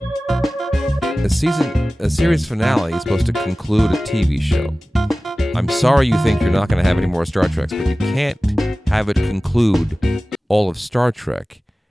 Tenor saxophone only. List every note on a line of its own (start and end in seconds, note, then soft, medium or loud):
0.29 0.38 F4 loud
0.59 0.69 F4 medium
1.02 1.12 F4 loud
1.46 1.88 F4 loud
2.62 2.72 F4 loud
2.92 3.01 F4 medium
3.35 3.44 F4 loud
3.79 4.20 F4 medium
4.96 5.05 F4 loud
5.25 5.34 F4 medium
5.68 5.77 F4 medium
6.12 6.53 F4 loud